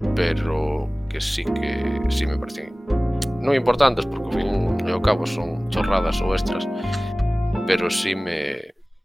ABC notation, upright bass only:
X:1
M:4/4
L:1/16
Q:"Swing 16ths" 1/4=84
K:Fm
V:1 name="Upright bass" clef=bass
A,,,8 D,,3 C,,2 z3 | B,,,8 F,,, =A,,, F,,2 B,,2 B,,,2 | F,,,4 z2 G,,,2 =A,,,2 z6 |]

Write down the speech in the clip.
pero que sí que sí me parecen non importantes porque ao fin e ao cabo son chorradas ou extras, pero sí me